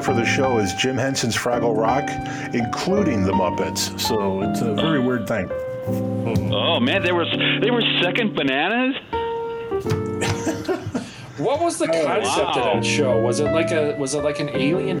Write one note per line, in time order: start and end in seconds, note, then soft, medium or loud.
0.07 0.58 A2 medium
0.07 0.58 G3 soft
0.07 0.59 C4 medium
0.07 0.42 G5 loud
0.44 1.56 G5 loud
1.52 2.93 D3 soft
1.52 2.93 F#3 soft
1.52 2.94 C4 medium
1.52 1.61 D5 medium
1.88 2.63 G5 loud
2.60 2.92 F#5 medium
2.89 2.96 C#5 medium
2.97 4.38 G2 medium
2.97 4.38 F3 soft
2.97 4.39 A#3 medium
2.97 3.35 D5 medium
3.33 4.08 A#5 loud
4.05 4.43 A5 loud
4.41 4.92 E3 medium
4.41 4.92 G#3 medium
4.41 4.93 D4 medium
4.41 4.79 F5 loud
4.78 5.53 D5 loud
5.50 6.99 C5 medium
5.86 7.27 A2 medium
5.86 7.27 G3 medium
5.86 7.28 C4 medium
6.94 8.36 D5 medium
7.31 8.36 D3 medium
7.31 8.36 F#3 soft
7.31 8.37 C4 medium
9.13 9.66 A#4 loud
9.71 9.76 G4 medium
9.84 10.35 G2 medium
9.84 10.35 F3 medium
9.84 10.35 A#3 medium
9.84 10.19 A4 medium
10.21 10.55 A#4 medium
12.37 12.42 G#4 medium
12.58 12.72 B4 medium
12.73 13.78 A#2 medium
12.73 13.78 G#3 soft
12.73 13.78 D4 medium
12.73 13.11 A#4 medium
13.10 13.44 C#5 loud
13.46 14.14 E5 loud
14.19 14.56 D5 medium
14.54 14.99 D#3 medium
14.54 14.99 G3 medium
14.54 14.99 C4 medium
14.54 14.76 C5 loud
14.75 14.99 A4 medium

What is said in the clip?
for the show is Jim Henson's Fraggle Rock, including the Muppets. So it's a very weird thing. oh man, they were they were second bananas. What was the concept of wow. that show? Was it like a was it like an alien